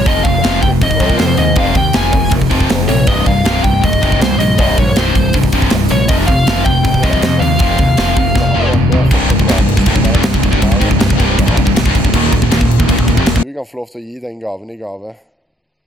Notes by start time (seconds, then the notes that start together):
0.05 F1 F2 C3 F3 D#5, kick, open hi-hat
0.23 F1 F2 C3 F5, kick, open hi-hat
0.43 F1 F2 C3 F3, snare, open hi-hat
0.61 F1 F2 C3 G5, kick, open hi-hat
0.81 G#1 F2 C3 D#5, kick, open hi-hat
0.91 kick
1.00 C2 F2 C3 F3, kick, open hi-hat
1.10 kick
1.18 F2 C3 C5, snare, open hi-hat
1.37 D#2 F2 C3 D#5, open hi-hat
1.55 F1 F2 C3 F3 F5, kick, open hi-hat
1.74 D#2 F2 C3 G5, kick, open hi-hat
1.93 F1 F2 C3 F3 G#5, snare, open hi-hat
2.13 F1 F2 C3, kick, open hi-hat
2.30 F1 F2 C3, kick, open hi-hat
2.42 kick
2.50 F1 F2 C3 F3, kick, open hi-hat
2.60 kick
2.69 F1 F2 C3, snare, open hi-hat
2.89 A#1 F2 C3 C#5, open hi-hat
3.07 C1 C2 G2 C3 D#5, kick, open hi-hat
3.26 C1 C2 G2 F5, kick, open hi-hat
3.45 C1 C2 G2 C3, snare, open hi-hat
3.64 C1 C2 G2 G5, kick, open hi-hat
3.81 D#1 C2 G2 D#5, kick, open hi-hat
3.93 kick
4.01 G1 C2 G2 C3, kick, open hi-hat
4.12 kick
4.20 C2 G2 C5, snare, open hi-hat
4.38 A#1 C2 G2 D#5, open hi-hat
4.58 C1 C2 G2 C3 D#5, kick, open hi-hat
4.78 A#1 C2 G2 C#5, kick, open hi-hat
4.96 C1 C2 G2 C3 C5, snare, open hi-hat
5.15 C1 C2 G2, kick, open hi-hat
5.33 C1 C2 G2, kick, open hi-hat
5.43 kick
5.52 C1 C2 G2 C3, kick, open hi-hat
5.62 kick
5.70 C1 C2 G2, snare, open hi-hat
5.89 A#1 C2 G2 C#5, open hi-hat
6.08 F1 F2 C3 F3 D#5, kick, open hi-hat
6.26 F1 F2 C3 F5, kick, open hi-hat
6.47 F1 F2 C3 F3, snare, open hi-hat
6.65 F1 F2 C3 G5, kick, open hi-hat
6.84 G#1 F2 C3, kick, open hi-hat
6.94 kick
7.03 C2 F2 C3 F3 D#5, kick, open hi-hat
7.13 kick
7.22 F2 C3, snare, open hi-hat
7.39 D#2 F2 C3 F5, open hi-hat
7.58 F1 F2 C3 F3, kick, open hi-hat
7.78 D#2 F2 C3, kick, open hi-hat
7.97 F1 F2 C3 F3, snare, open hi-hat
8.16 F1 F2 C3, kick, open hi-hat
8.35 F1 F2 C3, kick, snare
8.54 F1 F2 C3 F3
8.73 F1 F2 C3, mid tom
8.92 C#1 F2 C3, floor tom
9.11 C1 C2 G2 C3, kick, crash
9.30 C1 C2 G2, kick, crash
9.39 C1 C2 G2, kick
9.48 C#1 C#2 G#2, snare, crash
9.58 C1 C2 G2, kick
9.69 crash
9.77 C1 C2 G2, kick
9.86 C1 C2 G2, kick, crash
9.96 C1 C2 G2, kick
10.04 C1 C2 G2, kick, crash
10.14 D#1 D#2 A#2, kick
10.23 C1 C2 G2, snare, crash
10.34 C1 C2 G2, kick
10.43 C1 C2 G2, kick, crash
10.51 G1 G2 D3, kick
10.62 C1 C2 G2, kick, crash
10.72 C1 C2 G2, kick
10.80 G#1 G#2 D#3, kick, crash
10.90 C1 C2 G2, kick
10.99 C1 C2 G2, snare, crash
11.09 C1 C2 G2, kick
11.17 C1 C2 G2 C3, kick, crash
11.37 C1 C2 G2, kick, crash
11.46 A#1 A#2 F3, kick
11.56 C1 C2 G2, kick, crash
11.65 C1 C2 G2, kick
11.76 C1 C2 G2, snare, crash
11.85 C1 C2 G2, kick
11.95 C1 C2 G2, kick, crash
12.04 C1 C2 G2, kick
12.14 D#1 D#2 A#2 D#3, kick, crash
12.33 D#1 D#2 A#2, kick, crash
12.42 D#1 D#2 A#2, kick
12.51 D#1 D#2 A#2, snare, crash
12.60 D#1 D#2 A#2, kick
12.71 crash
12.79 D#1 D#2 A#2, kick
12.88 D#1 D#2 A#2, kick, crash
12.99 D#1 D#2 A#2, kick
13.08 D#1 D#2 A#2, kick, crash
13.17 F1 F2 C3, kick
13.26 D#1 D#2 A#2, snare, crash
13.36 D#1 D#2 A#2, kick